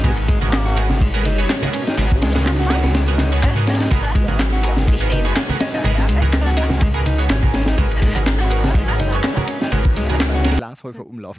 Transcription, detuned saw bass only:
0.04 1.27 G#1 loud
1.25 1.45 F#1 medium
1.98 2.23 G#1 loud
2.22 3.43 C#2 medium
3.43 3.88 G#2 loud
3.91 5.14 G#1 loud
5.12 5.32 F#1 medium
5.85 6.11 G#1 loud
6.09 7.29 C#2 medium
7.29 7.74 G#1 loud
7.78 9.01 G#1 loud
8.99 9.19 F#1 medium
9.72 9.98 G#1 loud
9.96 10.59 C#2 medium

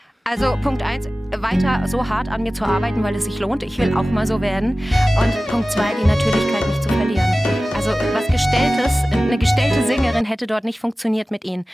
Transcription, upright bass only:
0.38 1.49 G#1 medium
1.52 2.63 F#1 medium
2.65 3.76 G#1 medium
3.78 4.89 F#1 medium
4.91 5.25 G#1 medium
5.47 5.81 G#1 medium
6.03 6.37 F#1 medium
6.60 6.94 C#2 medium
7.17 7.51 G#1 medium
7.72 8.06 G#1 medium
8.29 8.63 F#1 medium
8.85 9.19 C#2 medium
9.41 9.75 G#1 loud
9.97 10.21 D#2 medium

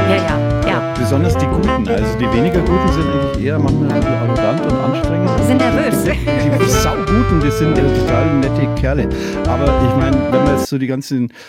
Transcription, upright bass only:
0.00 0.27 G2 medium
0.28 0.61 A#2 medium
0.61 0.95 C3 medium
0.96 1.29 G2 medium
1.29 1.62 F2 medium
1.64 1.97 D2 medium
1.97 2.30 C2 medium
2.32 2.65 E2 medium
2.66 2.99 D#2 medium
2.99 3.11 F#2 medium
3.11 3.22 D#2 medium
3.23 3.33 C#2 medium
3.34 3.67 G#2 medium
3.68 4.01 A2 medium
4.02 4.35 A#2 medium
4.36 4.69 D3 medium
4.69 5.02 C3 medium
5.03 5.36 A#2 medium
5.37 5.70 G2 medium
5.70 6.04 D2 medium
6.05 6.17 C2 medium
6.17 6.27 A#1 medium
6.28 6.38 G1 medium
6.38 6.72 A#1 medium
6.74 6.94 F1 medium
6.95 muted upright bass stroke soft
7.08 7.40 G1 medium
7.42 7.74 A1 medium
7.75 8.08 F#1 medium
8.09 8.29 G1 medium
8.32 muted upright bass stroke soft
8.43 8.76 A#1 medium
8.77 9.10 C2 medium
9.11 9.31 E2 medium
9.33 muted upright bass stroke soft
9.44 9.55 F2 medium
9.55 9.66 E2 medium
9.67 9.77 C2 medium
9.78 10.11 G2 medium
10.12 10.45 E2 medium
10.46 10.65 F2 medium

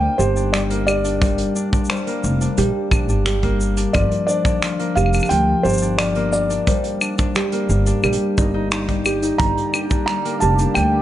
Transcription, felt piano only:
0.00 0.20 G5 loud
0.18 0.54 C5 medium
0.53 0.60 D5 medium
0.87 3.56 D5 loud
3.93 4.25 D5 medium
4.27 4.92 D5 loud
4.95 5.28 F5 loud
5.29 5.65 G5 loud
5.63 5.99 C5 medium
5.98 6.30 D5 medium
6.33 9.01 D5 medium
9.38 10.04 A#5 loud
10.06 10.42 A#5 loud
10.40 10.76 A5 loud
10.74 11.01 G5 loud

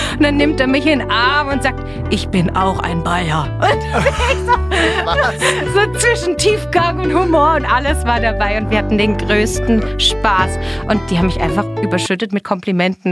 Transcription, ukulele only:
0.00 0.96 D4 medium
0.00 0.39 A4 medium
0.00 0.69 D5 medium
0.41 1.51 A4 medium
0.69 2.37 D5 medium
0.96 1.77 D4 medium
1.22 1.50 G4 medium
1.51 2.59 G4 medium
1.51 2.33 B4 medium
1.77 2.05 D4 medium
2.05 3.16 D4 medium
2.34 3.44 E4 medium
2.60 3.72 G4 medium
2.88 3.71 B4 medium
3.17 4.04 D4 medium
3.44 3.79 E4 medium
3.72 4.82 A4 medium
3.72 5.11 D5 medium
4.01 4.28 E4 medium
4.29 5.38 E4 medium
4.55 6.22 F#4 medium
4.83 5.10 A4 medium
5.11 5.95 D5 medium
5.39 5.73 E4 medium
5.66 5.93 B4 medium
5.94 7.03 B4 medium
5.94 7.32 D5 medium
6.23 6.49 D4 medium
6.50 6.77 D4 medium
6.77 7.60 F#4 medium
7.05 7.88 B4 medium
7.32 8.17 D5 medium
7.60 8.44 D4 medium
7.88 8.16 F#4 medium
8.16 10.13 G4 medium
8.16 9.55 D5 medium
8.44 8.71 D4 medium
8.72 9.82 D4 medium
9.00 10.09 A4 medium
9.56 10.38 D5 medium
9.83 10.45 D4 medium
10.10 10.38 A4 medium
10.39 11.48 G4 medium
10.39 11.21 D5 medium
10.66 10.93 E4 medium
10.93 12.04 E4 medium
11.21 11.55 B4 medium
11.49 12.07 C#5 medium
11.77 12.07 A4 medium

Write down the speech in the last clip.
Und dann nimmt er mich in den Arm und sagt, ich bin auch ein Bayer. Und ich so, so zwischen Tiefgang und Humor und alles war dabei und wir hatten den größten Spaß. Und die haben mich einfach überschüttet mit Komplimenten.